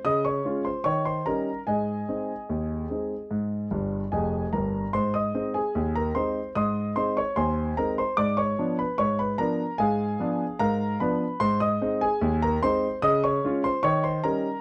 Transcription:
<<
  \new Staff \with { instrumentName = "Grand piano" } { \time 2/4 \key aes \major \tempo 4 = 74 <ees'' ees'''>16 <des'' des'''>8 <c'' c'''>16 <des'' des'''>16 <c'' c'''>16 <bes' bes''>8 | <aes' ees'' aes''>2~ | <aes' ees'' aes''>4 <aes' ees'' aes''>8 <bes' bes''>8 | <c'' c'''>16 <ees'' ees'''>8 <aes' aes''>8 <bes' bes''>16 <c'' c'''>8 |
<ees'' c''' ees'''>8 <c'' c'''>16 <des'' des'''>16 <c'' aes'' c'''>8 <bes' bes''>16 <c'' c'''>16 | <d'' d'''>16 <des'' des'''>8 <ces'' ces'''>16 <des'' des'''>16 <ces'' ces'''>16 <bes' bes''>8 | <aes' f'' aes''>4 <bes' f'' bes''>8 <ces'' ces'''>8 | <c'' c'''>16 <ees'' ees'''>8 <aes' aes''>8 <bes' bes''>16 <c'' c'''>8 |
<ees'' ees'''>16 <des'' des'''>8 <c'' c'''>16 <des'' des'''>16 <c'' c'''>16 <bes' bes''>8 | }
  \new Staff \with { instrumentName = "Grand piano" } { \clef bass \time 2/4 \key aes \major des8 <aes des' f'>8 ees8 <g des' ees'>8 | aes,8 <aes c' ees'>8 ees,8 <aes c' ees'>8 | aes,8 <g,, g,>8 <f,, f,>8 <g,, g,>8 | aes,8 <aes c' ees'>8 ees,8 <aes c' ees'>8 |
aes,8 <aes c' ees'>8 ees,8 <aes c' ees'>8 | aes,8 <f ces' d'>8 aes,8 <f ces' d'>8 | aes,8 <f ces' d'>8 aes,8 <f ces' d'>8 | aes,8 <aes c' ees'>8 ees,8 <aes c' ees'>8 |
des8 <aes des' f'>8 ees8 <g des' ees'>8 | }
>>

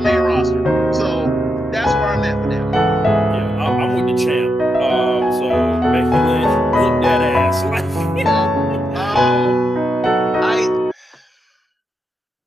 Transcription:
<<
  \new Staff \with { instrumentName = "Grand piano" } { \time 3/4 \key b \mixolydian \tempo 4 = 99 << { <fis' dis''>4 <dis' bis'>4. r8 | <b' gis''>4. <a' fis''>8 <gis' e''>4 | <b' fis''>2~ <b' fis''>8 r8 | <gis' e''>8 <a' fis''>8 <b' gis''>8 <cis'' a''>8 <dis'' b''>8 <b' gis''>8 |
<e'' b''>4. <cis'' a''>4 r8 | <b' gis''>4. <a' fis''>8 <fis' dis''>4 | } \\ { r2. | r2. | r4. dis''16 e''16 fis''8 gis''8 | r2. |
r2. | r2. | } >> }
  \new Staff \with { instrumentName = "Grand piano" } { \clef bass \time 3/4 \key b \mixolydian dis,8 bis,8 dis8 bis8 bis,4 | cis,8 gis,8 cis8 e8 gis,4 | b,8 fis8 b8 dis'8 fis4 | e,8 b,8 dis8 gis8 b,4 |
fis,8 cis8 e8 a8 cis4 | b,8 fis8 dis'8 fis8 dis'4 | }
>>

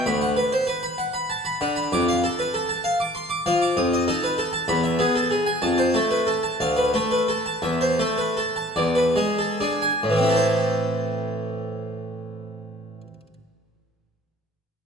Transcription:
<<
  \new Staff \with { instrumentName = "Harpsichord" } { \time 6/8 \key b \phrygian \tempo 4. = 61 b''16 fis''16 b'16 c''16 b'16 b''16 fis''16 b''16 a''16 b''16 fis''16 b''16 | \key a \minor d'''16 f''16 a'16 b'16 a'16 a''16 f''16 d'''16 c'''16 d'''16 f''16 d'''16 | ees'''16 ees''16 a'16 b'16 a'16 a''16 b''16 e''16 gis'16 a'16 gis'16 gis''16 | a''16 c''16 a'16 b'16 a'16 a''16 f''16 b'16 a'16 b'16 a'16 a''16 |
e''16 c''16 a'16 b'16 a'16 a''16 d''16 b'16 gis'16 a'16 gis'16 gis''16 | <a, e c' e' a' c''>2.~ | <a, e c' e' a' c''>2. | }
  \new Staff \with { instrumentName = "Harpsichord" } { \clef bass \time 6/8 \key b \phrygian d,8 r2 d8 | \key a \minor f,8 r2 f8 | f,8 ees'8 r8 e,8 b8 r8 | f,8 a8 r8 d,8 a8 r8 |
e,8 a8 r8 e,8 gis8 d'8 | r2. | r2. | }
>>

